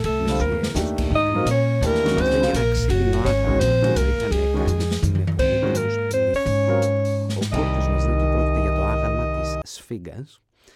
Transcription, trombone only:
0.05 0.38 A3 medium
0.40 0.73 A#3 medium
1.14 1.46 D#4 medium
1.50 1.86 C#4 medium
1.85 2.20 A#3 medium
2.19 2.53 C4 medium
2.54 2.87 A#3 medium
2.90 3.26 F#3 medium
3.25 3.62 C#4 medium
3.61 3.98 C4 medium
3.96 4.32 A#3 medium
4.31 5.02 G#3 medium
5.40 5.77 C4 medium
5.76 6.11 A#3 medium
6.12 6.32 C4 medium
6.35 7.37 C#4 medium
7.51 9.62 D#3 medium

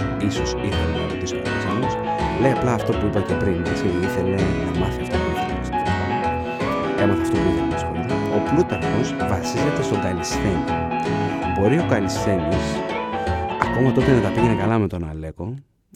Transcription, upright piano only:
0.00 0.35 E4 loud
0.35 0.91 D#3 medium
0.35 0.92 F#3 medium
0.35 0.92 B3 medium
1.64 1.66 C6 medium
1.69 1.82 C#6 loud
1.82 2.09 E3 medium
1.82 2.09 A3 medium
1.82 2.09 C#4 medium
1.82 2.05 A5 loud
2.06 2.19 G#5 medium
2.20 2.42 A5 medium
2.40 2.53 E3 soft
2.40 2.54 A3 medium
2.40 2.54 C#4 medium
2.40 2.55 G#5 medium
2.56 2.78 E5 loud
2.80 2.93 C#5 medium
2.94 3.15 E5 medium
3.16 3.29 C#5 medium
3.29 3.56 E3 medium
3.29 3.56 G#3 medium
3.29 3.57 B3 medium
3.29 4.37 B4 loud
4.03 4.24 E3 medium
4.03 4.24 G#3 medium
4.03 4.24 B3 medium
5.09 5.12 C5 medium
5.14 5.36 C#5 medium
5.35 6.19 D#3 medium
5.35 6.19 F#3 soft
5.35 6.20 B3 medium
5.35 5.72 F#5 loud
5.72 6.08 G#5 loud
6.10 6.22 G#5 loud
6.22 6.36 B4 loud
6.22 6.37 E5 medium
6.22 6.37 G#5 loud
6.44 6.54 B4 medium
6.44 6.54 E5 medium
6.44 6.55 G#5 medium
6.60 6.74 B4 medium
6.60 6.74 E5 medium
6.83 6.91 B4 medium
6.83 6.92 E5 medium
6.83 6.92 G#5 medium
6.97 7.11 B4 loud
6.97 7.11 E5 medium
6.97 7.12 B5 loud
7.20 7.29 B4 medium
7.20 7.29 E5 medium
7.20 7.29 G#5 medium
7.34 7.48 B4 medium
7.34 7.48 E5 medium
7.34 7.48 G#5 loud
7.57 7.65 B4 loud
7.57 7.66 E5 medium
7.57 7.66 G#5 loud
7.71 7.85 B4 loud
7.71 7.85 E5 loud
7.71 7.86 G#5 loud
7.95 8.03 B4 medium
7.95 8.03 E5 medium
7.95 8.03 F#5 loud
8.08 8.22 B4 medium
8.08 8.22 E5 medium
8.08 8.23 G#5 medium
8.31 8.40 B4 medium
8.31 8.40 E5 medium
8.31 8.40 G#5 loud
8.45 8.59 B4 loud
8.45 8.59 E5 loud
8.45 8.59 G#5 loud
8.68 8.76 B4 loud
8.68 8.77 E5 medium
8.68 8.77 F#5 medium
8.82 8.96 B4 loud
8.82 8.96 E5 loud
8.82 8.96 F#5 loud
9.05 9.14 B4 medium
9.05 9.14 E5 medium
9.05 9.14 B5 medium
9.18 9.32 B4 loud
9.18 9.33 E5 loud
9.18 9.33 F#5 loud
9.42 9.50 B4 medium
9.42 9.51 E5 medium
9.42 9.51 G#5 loud
9.56 9.70 B4 medium
9.56 9.70 E5 medium
9.56 9.71 G#5 medium
9.79 9.87 B4 medium
9.79 9.88 E5 medium
9.79 9.88 G#5 medium
9.93 10.07 B4 loud
9.93 10.07 E5 loud
9.93 10.08 G#5 loud
10.16 10.25 B4 medium
10.16 10.25 E5 medium
10.16 10.25 G#5 medium
10.30 10.44 B4 medium
10.30 10.44 E5 medium
10.30 10.44 G#5 medium
10.53 10.61 B4 medium
10.53 10.62 E5 medium
10.53 10.62 G#5 medium
10.67 10.81 B4 loud
10.67 10.81 E5 loud
10.67 10.81 G#5 loud
10.89 10.98 B4 medium
10.89 10.99 E5 medium
10.89 10.99 G#5 medium
11.03 11.18 B4 medium
11.03 11.18 E5 medium
11.03 11.18 G#5 medium
11.26 11.35 B4 medium
11.26 11.35 E5 medium
11.26 11.36 B5 medium
11.40 11.55 B4 medium
11.40 11.55 E5 loud
11.40 11.55 G#5 loud
11.64 11.73 B4 medium
11.64 11.73 E5 medium
11.64 11.73 G#5 medium
11.78 11.92 B4 medium
11.78 11.92 E5 medium
11.78 11.93 G#5 medium
12.02 12.10 B4 medium
12.02 12.10 E5 medium
12.02 12.11 G#5 medium
12.15 12.29 C#5 medium
12.15 12.29 E5 medium
12.15 12.30 A5 loud
12.38 12.46 C#5 medium
12.38 12.47 E5 medium
12.38 12.47 A5 medium
12.51 12.66 C#5 medium
12.51 12.66 E5 medium
12.51 12.66 A5 medium
12.74 12.83 C#5 medium
12.74 12.84 E5 medium
12.74 12.84 A5 loud
12.89 13.03 C#5 loud
12.89 13.03 E5 medium
12.89 13.04 A5 loud
13.12 13.21 C#5 medium
13.12 13.21 E5 medium
13.12 13.22 A5 medium
13.26 13.40 C#5 loud
13.26 13.41 E5 medium
13.26 13.41 A5 loud
13.50 13.58 C#5 medium
13.50 13.58 E5 medium
13.50 13.59 B5 medium
13.64 13.77 C#5 loud
13.64 13.78 E5 loud
13.64 13.78 A#5 loud
13.87 13.95 C#5 medium
13.87 13.96 E5 medium
13.87 13.96 A#5 medium
14.01 14.14 C#5 medium
14.01 14.15 E5 medium
14.01 14.15 C#6 medium
14.24 14.32 C#5 medium
14.24 14.33 E5 medium
14.24 14.33 A#5 medium
14.37 14.51 C#5 loud
14.37 14.51 E5 loud
14.37 14.52 A5 loud
14.60 14.69 C#5 medium
14.60 14.69 E5 medium
14.60 14.69 C6 medium

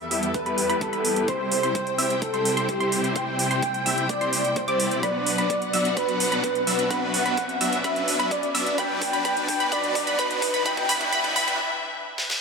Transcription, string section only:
0.00 1.24 E2 medium
0.00 1.24 E3 medium
0.00 1.24 B3 medium
0.00 1.24 G4 medium
0.00 1.26 A4 medium
1.28 4.99 C3 medium
1.28 4.99 G3 medium
1.28 4.99 E4 medium
1.28 5.00 C5 medium
1.28 3.14 G5 medium
3.16 5.01 G5 medium
5.03 8.74 B2 medium
5.03 8.74 F#3 medium
5.03 8.74 D4 medium
5.03 8.74 B4 medium
5.03 6.89 F#5 medium
6.91 8.76 E5 medium
8.78 12.40 G2 medium
8.78 12.40 D4 medium
8.78 12.40 B4 medium
8.78 10.64 D5 medium
10.66 12.40 E5 medium

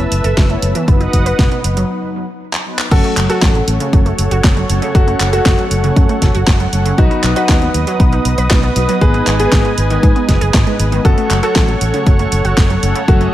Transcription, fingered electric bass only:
0.12 0.21 F#1 medium
0.24 0.33 F#1 medium
0.37 0.55 F#1 loud
0.62 0.72 F#1 loud
0.88 1.06 F#1 medium
1.13 1.32 F#1 medium
1.39 1.48 F#1 medium
1.64 1.83 F#1 medium
2.91 3.00 F#1 loud
3.17 3.26 F#1 medium
3.42 3.60 A1 medium
3.68 3.77 A1 medium
3.93 4.11 F#1 medium
4.18 4.28 F#1 loud
4.31 4.40 F#1 medium
4.44 4.62 F#1 loud
4.69 4.79 F#1 loud
4.95 5.13 F#1 medium
5.20 5.38 F#1 medium
5.46 5.55 F#1 medium
5.71 5.89 F#1 medium
5.96 6.06 F#2 medium
6.22 6.31 F#1 medium
6.35 6.44 F#1 medium
6.47 6.66 F#1 loud
6.73 6.91 F#1 medium
6.98 7.07 B1 loud
7.24 7.33 B1 medium
7.49 7.67 D#2 medium
7.74 7.84 D#2 medium
8.00 8.18 B1 medium
8.25 8.34 B1 loud
8.38 8.47 B1 medium
8.51 8.69 B1 loud
8.76 8.85 B1 loud
9.01 9.20 G#1 medium
9.27 9.45 G#1 medium
9.52 9.61 G#1 medium
9.78 9.96 G#1 medium
10.03 10.12 G#2 medium
10.29 10.38 F#1 medium
10.41 10.51 F#1 loud
10.54 10.63 G#1 medium
10.79 10.98 G#1 loud
11.05 11.14 F#1 loud
11.30 11.40 F#1 loud
11.56 11.74 A1 medium
11.81 11.90 A1 medium
12.07 12.25 F#1 medium
12.32 12.41 F#1 loud
12.45 12.54 F#1 medium
12.57 12.76 F#1 loud
12.83 12.92 F#1 loud
13.08 13.27 F#1 medium

